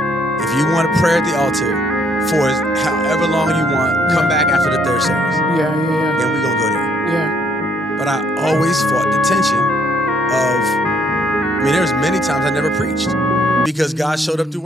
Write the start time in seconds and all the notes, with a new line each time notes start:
Already playing: C#2 G#2 G#3 C#4 F4
0.02 C5
0.17 C#4
0.39 F4 A#4
0.65 G#3
0.89 G#2
1.15 G#1 G#4
1.40 D#2
1.65 G#3
1.72 F#4
1.90 C4 G#4
2.15 D#4
2.40 C4
2.63 D#4 C5
2.91 G#3
3.19 D#2
3.46 A#1 F5
3.74 F2
3.99 F3
4.24 C#4
4.50 F3
4.64 D#5
4.78 C#4
4.85 C#5
5.05 F#1 A#4
5.33 D#3
5.61 C#4 D#4
5.89 G#1 A#4
6.18 G#2
6.46 G#3
6.75 C#4 G#4
7.03 F4
7.31 C#4
7.60 G#1 G#4
7.90 G#3
8.22 C4 D#4
8.51 C#2 C#5
8.79 G#2
9.05 G#3
9.30 C#4
9.57 F4
9.70 C5
9.82 C#4
10.07 F4 A#4
10.32 G#3
10.58 G#2
10.84 G#1 G#4
11.08 D#2
11.34 G#3
11.42 F#4
11.58 C4 G#4
11.83 D#4
12.08 C4
12.33 G#4
12.57 G#3
12.81 D#2
13.05 B1 C#5
13.30 F#3
13.56 B3 D#4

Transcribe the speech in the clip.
if you want a prayer at the altar for as however long you want, come Yeah. back after the third service yeah. Yeah. Yeah. and we're going to go there. Yeah. But I always fought the tension of, I mean, there's many times I never preached because God showed up through Mm.